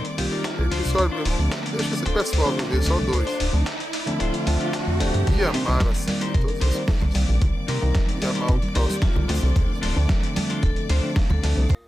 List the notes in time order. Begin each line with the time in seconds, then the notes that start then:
Already playing: D#3 G3 A#3 C4 D5 D6, riser
0.05 closed hi-hat
0.17 C2 D#3 G3 A#3 C4 F4 G4, muted clean electric guitar stroke, open hi-hat
0.31 D#4 A#4 D5
0.44 F4, kick, snare, closed hi-hat
0.59 C2
0.71 D2 D4 F4 C5, open hi-hat
0.85 C2
0.98 D2, kick, closed hi-hat
1.11 D4 F4 C5
1.25 D1, open hi-hat
1.38 D2 D3 F3 A3 C4 D4
1.52 kick, snare, closed hi-hat
1.65 muted clean electric guitar stroke, closed hi-hat
1.78 D3 F3 A3 C4 D4, open hi-hat
1.93 closed hi-hat
2.05 D1 D4 F4 A4 C5, kick, closed hi-hat
2.20 closed hi-hat
2.32 D2 C5, muted clean electric guitar stroke, open hi-hat
2.45 D3 F3 A3 C4 D4 F4 C5
2.59 kick, snare, closed hi-hat
2.73 D2 A4
2.85 D2 D3 F3 A3 C4 D4, muted clean electric guitar stroke, open hi-hat
3.00 C2
3.12 D2 C5, muted clean electric guitar stroke, kick, closed hi-hat
3.26 D4 F4 C5, closed hi-hat
3.40 D1, open hi-hat
3.52 D2 D3 F3 A3 C4 D4
3.66 kick, snare, closed hi-hat
3.80 muted clean electric guitar stroke, closed hi-hat
3.93 open hi-hat
4.06 D3 F3 A3 C4 D4, closed hi-hat
4.19 D1 D3 F3 A3 C4 D4 F4 C5, kick, closed hi-hat
4.34 closed hi-hat
4.46 D2 D3 F3 A3 C4 D4, muted clean electric guitar stroke, open hi-hat
4.60 D4 F4 G4, closed hi-hat
4.73 D3 F3 A3 C4 D4, kick, snare, closed hi-hat
4.87 F2
5.00 D1 D3 F3 A3 C4 D4 G4, muted clean electric guitar stroke, open hi-hat
5.14 G2 G4, closed hi-hat
5.27 C2 D#3 G3 A#3 C4 D4 D5 D6, kick, closed hi-hat, crash, low conga
5.53 C3 D#4 G4 A#4 C5, open hi-hat
5.67 C2 D#3 G3 A#3 C4 D5
5.80 muted clean electric guitar stroke, kick, snare, closed hi-hat
5.94 closed hi-hat
6.07 D#3 G3 A#3 C4 D5, open hi-hat, high conga
6.21 D#4 G4 A#4 C5, closed hi-hat
6.34 C3 A#4, kick, closed hi-hat
6.48 closed hi-hat
6.60 C2 D#4 G4 A#4 C5, open hi-hat
6.74 D#3 G3 A#3 C4 D5
6.88 kick, snare, open hi-hat
7.01 C2, muted clean electric guitar stroke, high conga, low conga
7.13 C2 D#3 G3 A#3 C4 D5, muted clean electric guitar stroke, open hi-hat
7.29 A#1
7.42 C2, kick, closed hi-hat, low conga
7.68 C3 D#4 G4 A#4 C5, open hi-hat
7.81 C2 D#3 G3 A#3 C4 D#4 A#4
7.95 kick, snare, closed hi-hat
8.09 closed hi-hat
8.21 D#3 G3 A#3 C4 D5, open hi-hat, high conga
8.35 D#4 G4 A#4 C5, closed hi-hat
8.48 C3, kick, closed hi-hat
8.62 closed hi-hat, high conga
8.75 C2 D#3 G3 A#3 C4 D#4 G4 A#4 C5 D5, open hi-hat
8.90 high conga
9.02 F4, kick, snare, closed hi-hat
9.15 C2, muted clean electric guitar stroke, high conga, low conga
9.28 D2 D3 F3 A3 C4 D4 F4 A4 C5, open hi-hat
9.43 C2
9.56 D2, kick, closed hi-hat, low conga
9.81 D1 D4 F4 A4 C5, open hi-hat
9.96 D2 D3 F3 A3 C4 D4
10.09 kick, snare, closed hi-hat
10.23 closed hi-hat
10.35 D3 F3 A3 C4 D4, open hi-hat, high conga
10.49 D4 F4 A4 C5, closed hi-hat
10.63 D1 A4, kick, closed hi-hat
10.76 closed hi-hat
10.89 D2 D4 F4 A4 C5, open hi-hat
11.03 D3 F3 A3 C4 D4
11.16 kick, snare, open hi-hat
11.30 D2 A4, muted clean electric guitar stroke, high conga, low conga
11.42 D2 D3 F3 A3 C4 D4, muted clean electric guitar stroke, open hi-hat
11.57 C2
11.69 D2 C5, kick, closed hi-hat, low conga